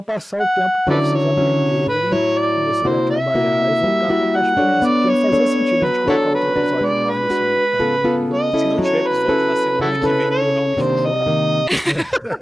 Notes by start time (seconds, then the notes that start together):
0.40 F#5
0.87 D3 F#3 C#4 E4 A4 B4 D5
1.15 C#5
1.37 F#3 C#4 E4
1.86 A2 B4
2.12 F#3 E4 C#5
2.38 D5
2.84 C3 A#3 E4 F#4 C5
3.11 E5
3.35 A#3 E4 F#4
3.83 G3
4.09 A#3 E4 F#4
4.36 F#5
4.57 D4 A4 C#5
4.82 B3 D5
5.10 C#5
5.32 D4 A4 C#5
5.82 F#3 B4
6.07 D4 E4 F#4 A4 C#5
6.35 B4
6.56 D4 F#4 B4
6.81 G#3
6.85 D5
7.10 B4
7.30 D4 F#4 B4
7.79 C#3 B3 F4 A4
8.04 B3 F4 A4
8.33 D#5
8.53 C#4 E4 A4
8.79 F#3
8.84 C#5
9.08 B4
9.29 C#4 E4 A4
9.79 C#3 E4 F#4 A4
10.02 C#4 E4 A4 B4
10.31 C#5
10.77 C3 D#3 A#3 D4
10.81 C5
11.06 D#5
11.26 D#3 A#3